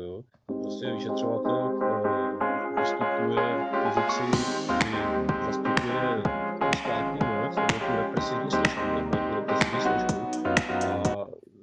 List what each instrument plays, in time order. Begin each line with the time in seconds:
0.49 grand piano G#3 C4 D#4 G4, analog synth pad G#3 C4 D#4 G4 C5
0.84 grand piano G#3 C4 D#4 G4
1.09 grand piano G#3 C4 D#4 G4
1.45 grand piano G#3 C4 D#4 G4
1.81 grand piano G#3 C4 D#4 G4
2.04 grand piano G#3 C4 D#4 G4
2.40 grand piano G#3 C#4 F4 G#4, analog synth pad C#4 F4 G#4, riser
2.77 grand piano G#3 C#4 F4 G#4
3.01 grand piano G#3 C#4 F4 G#4
3.37 grand piano G#3 C#4 F4 G#4
3.61 grand piano F5
3.73 grand piano G#3 C#4 F4 G4
3.85 grand piano G#5
3.96 grand piano G#3 C#4 F4 G#4
4.09 grand piano C#6
4.33 sub bass G#1, analog synth pad D#3 G3 G#3 C4 G4, grand piano G#3 C4 D#4 G4, kick, crash
4.69 sub bass D#2, grand piano G#3 C4 D#4 F4
4.81 finger snap, kick
4.93 sub bass D#2, grand piano G#3 C4 D#4 G4
5.29 grand piano G#3 C4 D#4 G4, kick
5.65 grand piano G#3 C4 D#4 G4
5.77 sub bass G#1, finger snap, kick
5.89 grand piano G#3 C4 D#4 G4
6.25 sub bass C#2, analog synth pad F3 C#4, grand piano G#3 C#4 F4 G#4, kick
6.61 sub bass G#1, grand piano G#3 C#4 F4 G#4
6.73 finger snap, kick
6.85 sub bass G#1, grand piano G#3 C#4 F4 G#4
7.20 grand piano G#3 C#4 F4 G#4, kick
7.57 grand piano G#3 C#4 F4 G#4
7.69 sub bass A#1, finger snap, kick
7.81 grand piano G#3 C#4 F4 G4
8.17 sub bass G#1, analog synth pad C3 D#3 G3 D#4, grand piano G#3 C4 D#4 G4, kick
8.53 sub bass D#2, grand piano G#3 C4 D#4 G4
8.65 finger snap, kick
8.77 sub bass D#2, grand piano G#3 C4 D#4 G4
9.12 grand piano G#3 C4 D#4 G4, kick
9.48 grand piano G#3 C4 D#4 G4
9.61 sub bass G#1, finger snap, kick
9.73 grand piano G#3 C4 D#4 G4
9.85 sub bass B1, grand piano F#3 B3 D#4 F#4, analog synth pad F#3 B3
10.09 kick, closed hi-hat
10.33 closed hi-hat
10.45 sub bass F#2, grand piano F#3 B3 D#4 F4
10.57 finger snap, kick, closed hi-hat
10.68 sub bass F#2, grand piano F#3 B3 D#4 F4
10.81 closed hi-hat
11.05 grand piano F#3 B3 D#4 F#4, kick, closed hi-hat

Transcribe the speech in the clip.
Jo? Tam prostě vyšetřovatel e, vystupuje v pozici, kdy jako zastupuje tu státní moc nebo tu represivní složku, takhle tu represivní složku a